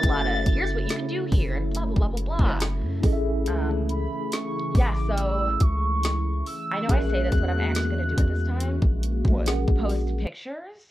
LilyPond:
<<
  \new Staff \with { instrumentName = "Soft synth lead" } { \time 4/4 \key fis \minor \tempo 4 = 70 a'''4.~ a'''16 r2 r16 | r8 b''8 cis'''8 d'''8 e'''8 cis'''4 e'''8 | fis'''2. r4 | }
  \new Staff \with { instrumentName = "Tine electric piano" } { \time 4/4 \key fis \minor <cis' e' fis' gis' a' e''>2.~ <cis' e' fis' gis' a' e''>8 <cis' e' gis' a' dis'' e''>8~ | <cis' e' gis' a' dis'' e''>2.~ <cis' e' gis' a' dis'' e''>8 r8 | <cis' fis' gis' ais' e''>2. <cis' fis' gis' ais' fis''>4 | }
  \new Staff \with { instrumentName = "Analog synth pad" } { \clef bass \time 4/4 \key fis \minor << { e'1~ | e'1 | <ais fis'>1 | } \\ { <cis fis a>2.~ <cis fis a>8 <cis e>8~ | <cis e>1 | <e gis>1 | } >> }
  \new Staff \with { instrumentName = "808-style bass" } { \clef bass \time 4/4 \key fis \minor fis,,8 fis,,8 r8 fis,,8. fis,,8 fis,,8 fis,16 a,,8 | cis,8. r8. a,,4 cis,4 r8 | ais,,8 e,4 e,8. ais,,8 ais,,8 ais,,8. | }
  \new DrumStaff \with { instrumentName = "Drums" } \drummode { \time 4/4 <hh bd>8 <hh bd>8 <hh sn>8 <hho bd>8 hh16 bd16 hh16 bd16 <hh sn>8 <hho bd>8 | hh8 hh8 <hh sn>8 <hho bd>8 hh8 <hh bd>8 <hh sn>8 hho8 | <hh bd>8 <hh bd>8 <hh sn>8 <hh bd>8 hh16 bd16 hh16 bd16 <hh sn>16 bd16 hho8 | }
>>